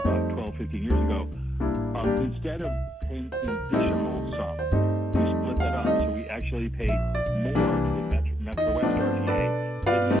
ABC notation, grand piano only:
X:1
M:3/4
L:1/8
Q:"Swing" 1/4=141
K:F
V:1 name="Grand piano"
c6 | z6 | e3 c B E | z2 d c3 |
z2 f _e3 | z2 e d3 | z4 [_E_e]2 | [Cc] [DA=Bd]3 [FBdf]2 |]
V:2 name="Grand piano"
[G,A,C_E] z3 [G,A,CD] z | z [G,B,DE]2 [G,B,DG] z2 | z4 z [G,A,C_E]- | [G,A,C_E]2 z2 [G,A,CE]2 |
[G,A,C_E]3 [G,A,CE] z2 | z4 z [E,G,B,D]- | [E,G,B,D]2 z3 [F,A,=B,D]- | [F,A,=B,D]2 z3 [G,A,C_E] |]